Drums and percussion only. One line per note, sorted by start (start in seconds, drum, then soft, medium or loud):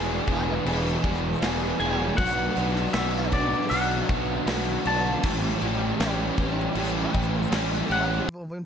0.27 kick medium
0.27 crash medium
0.66 crash medium
1.04 kick medium
1.04 crash medium
1.42 snare loud
1.42 crash medium
1.80 crash medium
2.18 kick loud
2.18 crash medium
2.57 crash medium
2.76 snare soft
2.93 snare loud
2.93 crash medium
3.32 kick medium
3.32 crash medium
3.71 crash medium
4.09 kick medium
4.09 crash medium
4.47 snare loud
4.47 crash medium
4.85 crash medium
5.23 kick loud
5.23 crash medium
5.62 crash medium
6.00 snare loud
6.00 crash medium
6.38 kick medium
6.38 crash medium
6.75 crash medium
7.15 kick medium
7.15 crash medium
7.52 snare loud
7.52 crash medium
7.91 crash medium